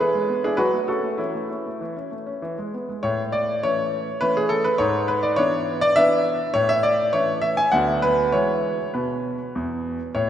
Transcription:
0.00 0.14 E3 medium
0.00 0.41 G#4 medium
0.00 0.44 B4 medium
0.14 0.30 G#3 medium
0.29 0.45 B3 soft
0.44 0.59 D4 medium
0.44 0.59 E4 medium
0.44 0.59 G#4 medium
0.57 0.73 F#3 medium
0.57 0.87 F#4 medium
0.57 0.76 B4 loud
0.73 0.90 A3 soft
0.88 1.05 C#4 medium
0.88 1.17 F#4 medium
0.88 1.19 A4 medium
1.04 1.19 A3 soft
1.18 1.34 E3 medium
1.18 1.49 C#4 medium
1.18 2.10 E4 medium
1.35 1.51 A3 soft
1.50 1.66 C#4 soft
1.66 1.82 A3 soft
1.81 1.96 E3 medium
1.97 2.12 C#4 soft
2.11 2.27 A3 soft
2.27 2.42 C#4 medium
2.42 2.57 E3 medium
2.58 2.74 G#3 soft
2.74 2.89 B3 soft
2.89 3.03 G#3 soft
3.03 3.61 A2 medium
3.03 3.21 C#5 loud
3.32 3.62 D5 medium
3.63 4.06 E3 medium
3.63 4.06 A3 soft
3.63 4.06 C#4 medium
3.63 4.21 C#5 loud
4.21 4.64 E3 medium
4.21 4.64 A3 medium
4.21 4.64 C#4 medium
4.21 4.35 B4 loud
4.37 4.51 G#4 medium
4.49 4.64 A4 loud
4.64 4.79 B4 loud
4.78 5.36 G#2 medium
4.78 5.08 C#5 loud
5.08 5.23 B4 medium
5.23 5.38 D5 medium
5.36 5.80 E3 medium
5.36 5.80 B3 medium
5.36 5.80 D4 medium
5.36 5.81 C#5 loud
5.81 5.96 D5 loud
5.96 6.38 E3 medium
5.96 6.38 B3 medium
5.96 6.39 D4 medium
5.96 6.54 E5 loud
6.54 7.12 A2 medium
6.54 6.69 C#5 loud
6.69 6.84 E5 loud
6.83 7.13 D5 loud
7.13 7.57 E3 medium
7.13 7.57 A3 medium
7.13 7.57 C#4 medium
7.13 7.40 C#5 loud
7.42 7.57 E5 loud
7.57 7.73 G#5 loud
7.72 8.32 D2 medium
7.72 8.29 F#3 medium
7.72 8.30 B3 medium
7.72 8.30 D4 medium
7.72 7.99 F#5 loud
8.02 8.33 B4 loud
8.32 8.76 E3 medium
8.32 8.82 G#3 soft
8.32 8.82 E4 soft
8.32 8.90 C#5 medium
8.94 9.37 B2 medium
8.94 9.55 B4 medium
9.55 9.98 E2 medium
10.15 10.29 A2 medium
10.15 10.29 C#5 medium

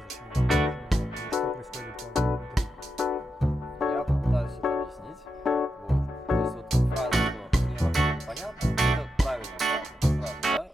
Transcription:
0.10 closed hi-hat medium
0.35 0.44 B1 loud
0.35 closed hi-hat soft
0.49 0.60 D2 medium
0.49 0.64 A3 medium
0.49 0.69 D4 loud
0.49 0.65 D4 medium
0.49 0.65 F#4 medium
0.49 0.69 F#4 medium
0.49 0.69 A4 medium
0.49 0.69 B4 medium
0.49 closed hi-hat medium
0.92 1.00 A1 loud
0.92 kick loud
0.92 cross-stick loud
0.92 closed hi-hat medium
1.17 closed hi-hat soft
1.32 1.51 D4 medium
1.32 1.51 F#4 medium
1.32 1.51 A4 medium
1.32 1.52 B4 loud
1.32 closed hi-hat medium
1.73 closed hi-hat medium
1.99 closed hi-hat medium
2.16 2.26 B1 loud
2.16 2.34 D4 loud
2.16 2.34 F#4 medium
2.16 2.34 A4 loud
2.16 2.35 B4 loud
2.16 closed hi-hat medium
2.57 kick loud
2.57 cross-stick loud
2.57 closed hi-hat medium
2.82 closed hi-hat medium
2.98 3.17 D4 medium
2.98 3.17 F#4 medium
2.98 3.17 A4 medium
2.98 3.18 B4 medium
2.98 closed hi-hat medium
3.42 3.50 D2 medium
3.81 3.99 D4 medium
3.81 3.99 F#4 medium
3.81 4.00 A4 medium
3.81 4.00 C#5 loud
4.08 4.16 C#2 medium
4.25 4.33 B1 medium
4.63 4.82 D4 medium
4.63 4.82 F#4 medium
4.63 4.82 A4 medium
4.63 4.83 C#5 loud
5.46 5.64 D4 loud
5.46 5.65 F#4 medium
5.46 5.65 A4 loud
5.46 5.65 C#5 loud
5.90 5.98 C#2 medium
6.29 6.40 A1 medium
6.29 6.47 D4 medium
6.29 6.48 F#4 medium
6.29 6.48 A4 medium
6.29 6.48 C#5 loud
6.71 6.81 B1 loud
6.71 closed hi-hat medium
6.96 closed hi-hat soft
7.12 7.22 A1 medium
7.12 7.26 A3 medium
7.12 7.27 D4 medium
7.12 7.27 F#4 medium
7.12 cross-stick medium
7.12 closed hi-hat medium
7.12 tambourine medium
7.53 7.62 B1 loud
7.53 kick loud
7.53 cross-stick loud
7.53 closed hi-hat loud
7.78 7.89 E2 medium
7.78 closed hi-hat soft
7.94 8.05 D2 medium
7.94 8.09 A3 medium
7.94 8.09 D4 medium
7.94 8.10 F#4 medium
7.94 closed hi-hat medium
7.94 tambourine medium
8.20 closed hi-hat soft
8.37 closed hi-hat medium
8.61 8.71 A1 medium
8.61 closed hi-hat medium
8.78 8.87 B1 medium
8.78 8.92 A3 medium
8.78 8.92 D4 medium
8.78 8.92 F#4 medium
8.78 closed hi-hat medium
8.78 tambourine medium
9.19 kick loud
9.19 cross-stick loud
9.19 closed hi-hat medium
9.44 closed hi-hat medium
9.59 9.74 A3 medium
9.59 9.75 D4 loud
9.59 9.75 F#4 medium
9.59 closed hi-hat medium
9.59 tambourine medium
9.85 muted clean electric guitar stroke soft
9.85 closed hi-hat soft
10.02 10.11 D2 loud
10.02 closed hi-hat medium
10.26 closed hi-hat soft
10.43 10.57 A3 medium
10.43 10.57 C#4 medium
10.43 10.57 F#4 loud
10.43 closed hi-hat medium

